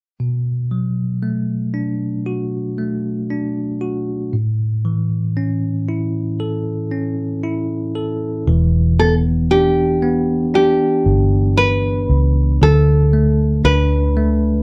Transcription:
0.20 4.30 B2 soft
0.71 2.74 F#3 soft
1.23 2.77 A3 soft
1.74 3.29 D4 soft
2.26 3.80 F#4 soft
2.78 4.30 A3 soft
3.30 4.31 D4 soft
3.81 4.32 F#4 soft
4.33 8.43 A2 soft
4.85 6.88 E3 soft
5.37 6.90 C#4 soft
5.89 7.42 E4 soft
6.40 7.94 A4 soft
6.92 8.43 C#4 soft
7.44 8.44 E4 soft
7.95 8.46 A4 soft
8.47 10.76 E1 medium
8.47 12.57 E3 medium
8.99 10.01 B3 soft
8.99 9.13 A4 medium
9.51 10.53 D4 medium
9.51 10.54 G4 medium
10.03 12.06 B3 medium
10.54 12.57 D4 medium
10.54 11.57 G4 medium
11.06 12.05 G1 medium
11.57 12.62 B4 medium
12.09 12.58 C#2 medium
12.62 13.61 D2 medium
12.62 14.62 D3 medium
12.62 13.64 A4 medium
13.13 14.15 A3 medium
13.64 14.62 D2 medium
13.64 14.62 D4 medium
13.64 14.62 B4 medium
14.17 14.62 A3 medium

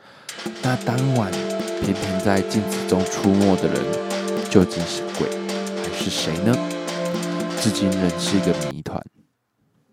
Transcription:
0.29 5.80 G3 medium
0.29 5.80 F4 medium
0.29 5.80 A4 medium
0.29 3.04 E5 medium
0.29 closed hi-hat medium
0.29 ride medium
0.38 snare soft
0.46 closed hi-hat medium
0.46 ride medium
0.46 high bongo medium
0.55 snare soft
0.63 snare loud
0.63 closed hi-hat medium
0.63 ride medium
0.81 closed hi-hat medium
0.81 ride medium
0.98 closed hi-hat medium
0.98 ride medium
1.16 closed hi-hat medium
1.16 ride medium
1.32 snare medium
1.32 closed hi-hat medium
1.32 ride medium
1.50 closed hi-hat medium
1.50 ride medium
1.59 snare medium
1.59 high bongo soft
1.68 closed hi-hat medium
1.68 ride medium
1.77 ride soft
1.84 closed hi-hat medium
1.84 ride medium
1.84 high bongo medium
1.94 snare medium
2.02 snare loud
2.02 closed hi-hat medium
2.02 ride medium
2.19 closed hi-hat medium
2.19 ride medium
2.37 closed hi-hat medium
2.37 ride medium
2.54 closed hi-hat medium
2.54 ride medium
2.72 snare loud
2.72 closed hi-hat medium
2.72 ride medium
2.89 closed hi-hat medium
2.89 ride medium
2.99 snare soft
3.06 5.81 D5 medium
3.06 closed hi-hat medium
3.06 ride medium
3.16 snare soft
3.24 closed hi-hat medium
3.24 ride medium
3.24 high bongo medium
3.33 snare soft
3.41 snare loud
3.41 closed hi-hat medium
3.41 ride medium
3.58 closed hi-hat medium
3.58 ride medium
3.75 closed hi-hat medium
3.75 ride medium
3.93 closed hi-hat medium
3.93 ride medium
4.10 snare loud
4.10 closed hi-hat medium
4.10 ride medium
4.28 closed hi-hat medium
4.28 ride medium
4.37 snare medium
4.37 high bongo soft
4.45 closed hi-hat medium
4.45 ride medium
4.55 ride soft
4.61 closed hi-hat medium
4.61 ride medium
4.61 high bongo medium
4.72 snare soft
4.80 snare loud
4.80 closed hi-hat medium
4.80 ride medium
4.97 closed hi-hat medium
4.97 ride medium
5.07 snare soft
5.14 snare medium
5.14 closed hi-hat medium
5.14 ride medium
5.32 closed hi-hat medium
5.32 ride medium
5.49 snare loud
5.49 closed hi-hat medium
5.49 ride medium
5.67 closed hi-hat medium
5.67 ride medium
5.76 snare soft
5.84 8.71 F3 medium
5.84 8.71 D4 medium
5.84 8.71 C5 medium
5.84 8.71 E5 medium
5.84 closed hi-hat medium
5.84 ride medium
5.92 snare soft
6.01 closed hi-hat medium
6.01 ride medium
6.01 high bongo medium
6.10 snare soft
6.18 snare loud
6.18 closed hi-hat medium
6.18 ride medium
6.35 closed hi-hat medium
6.35 ride medium
6.53 closed hi-hat medium
6.53 ride medium
6.70 closed hi-hat medium
6.70 ride medium
6.88 snare loud
6.88 closed hi-hat medium
6.88 ride medium
7.05 closed hi-hat medium
7.05 ride medium
7.14 snare medium
7.14 high bongo soft
7.23 closed hi-hat medium
7.23 ride medium
7.32 ride soft
7.40 closed hi-hat medium
7.40 ride medium
7.40 high bongo medium
7.49 snare soft
7.57 snare loud
7.57 closed hi-hat medium
7.57 ride medium
7.75 closed hi-hat medium
7.75 ride medium
7.92 closed hi-hat medium
7.92 ride medium
8.09 closed hi-hat medium
8.09 ride medium
8.27 snare loud
8.27 closed hi-hat medium
8.27 ride medium
8.43 closed hi-hat medium
8.43 ride medium
8.53 snare soft
8.61 closed hi-hat medium
8.61 ride medium

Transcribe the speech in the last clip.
那当晚频频在镜子中出没的人，究竟是鬼还是谁呢？至今仍是一个谜团。